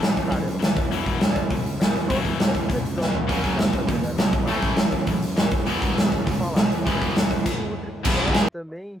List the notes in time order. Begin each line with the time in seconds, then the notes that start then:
0.01 A1 A2 E3, snare, open hi-hat
0.17 A1, kick, open hi-hat
0.31 F#2 A2 E3, kick, open hi-hat
0.48 open hi-hat
0.59 D#2 A2 E3, snare, open hi-hat
0.77 E1, kick, open hi-hat
0.91 E1 E2 B2 E3, open hi-hat
1.06 E1, kick, open hi-hat
1.21 E1 E2 B2, snare, open hi-hat
1.36 E1, kick, open hi-hat
1.50 C#2 E2 B2, kick, open hi-hat
1.66 open hi-hat
1.80 B1 E2 B2, snare, open hi-hat
1.95 E2, open hi-hat
2.10 E1 E2 B2 E3, kick, open hi-hat
2.25 E1, kick, open hi-hat
2.40 E1 E2 B2, snare, open hi-hat
2.55 E1, kick, open hi-hat
2.69 C#2 E2 B2, kick, open hi-hat
2.85 open hi-hat
2.98 B1 E2 B2, snare
3.14 E2, floor tom
3.27 F#1 F#2 C#3 F#3 A#3 C#4, kick, open hi-hat
3.44 F#1, kick, open hi-hat
3.57 F#1 F#2 C#3 F#3 A#3, snare, open hi-hat
3.73 F#1, kick, open hi-hat
3.87 E2 F#2 C#3 F#3 A#3, kick, open hi-hat
4.04 open hi-hat
4.18 C#2 F#2 C#3 F#3 A#3, snare, open hi-hat
4.33 A1, kick, open hi-hat
4.47 A1 A2 E3 A3, open hi-hat
4.62 A1, kick, open hi-hat
4.76 A1 A2 E3, snare, open hi-hat
4.92 A1, kick, open hi-hat
5.07 F#2 A2 E3, kick, open hi-hat
5.22 open hi-hat
5.36 E1 A2 E3, snare, open hi-hat
5.51 E1, kick, open hi-hat
5.66 E1 E2 B2 E3 G#3 B3, open hi-hat
5.82 E1, kick, open hi-hat
5.96 E1 E2 B2 E3 G#3, snare, open hi-hat
6.12 E1, kick, open hi-hat
6.26 C#2 E2 B2 E3 G#3, kick, open hi-hat
6.42 open hi-hat
6.56 B1 E2 B2 E3 G#3, snare, open hi-hat
6.72 E2, open hi-hat
6.85 E1 E2 B2 E3 G#3 B3, kick, open hi-hat
7.01 E1, kick, open hi-hat
7.16 E1 E2 B2 E3 G#3, snare, open hi-hat
7.31 E1, kick, open hi-hat
7.46 kick, crash
8.03 E1 E2 B2 E3 G#3 B3 E4, kick, crash
8.20 E1
8.28 kick
8.33 E1 G#4 G#5, snare, crash